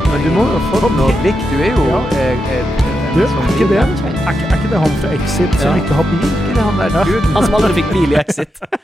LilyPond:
<<
  \new Staff \with { instrumentName = "Lead electric guitar" } { \time 4/4 \key g \lydian \tempo 4 = 88 b'4. a'2 r8 | b'4 cis''8 fis''8 e''4 g''4 | e''4. d''2 b'8 | }
  \new Staff \with { instrumentName = "Overdriven electric guitar" } { \time 4/4 \key g \lydian d,8 e'8 d8 a8 e'8 a8 a,8 a8 | a,8 a'8 cis'8 e'8 a'8 e'8 a8 g,8 | g,8 g'8 b8 d'8 g'8 d'8 g8 d'8 | }
  \new Staff \with { instrumentName = "Overdriven electric guitar" } { \clef bass \time 4/4 \key g \lydian <d, a, d a e'>2.~ <d, a, d a e'>8 <d, a, d a e'>8 | <a, e a cis' e' a'>2.~ <a, e a cis' e' a'>8 <g, d g b d' g'>8~ | <g, d g b d' g'>2. <g, d g b d' g'>8 r8 | }
  \new Staff \with { instrumentName = "Fingered electric bass" } { \clef bass \time 4/4 \key g \lydian d,,8 d,,8 d,,8 d,,8 d,,8 d,,8 d,,8 d,,8 | cis,8 cis,8 cis,8 cis,8 cis,8 cis,8 cis,8 g,,8 | g,,8 g,,8 g,,8 g,,8 g,,8 g,,8 g,,8 cis,8 | }
  \new DrumStaff \with { instrumentName = "Drums" } \drummode { \time 4/4 <hho bd>8 hho8 <hho sn>8 <hho bd sn>8 hho8 <hho bd>8 <hho sn>8 hho8 | <hho bd>16 sn16 hho8 <hho sn>8 <hho bd>8 hho8 <hho bd>8 <hho sn>8 hho8 | <hho bd>8 hho8 <hho sn>8 <hho bd sn>8 hho8 <hho bd>8 <hho sn>8 hho8 | }
>>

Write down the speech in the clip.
når Men du er må jo ha fått noe blikk. Du er jo Ja. er, er, en Du, som er blir gjenkjent. Er er ikke det han fra Exit som Ja. ikke har bil? ikke det han der Ja. duden? Han som aldri fikk bil i Exit.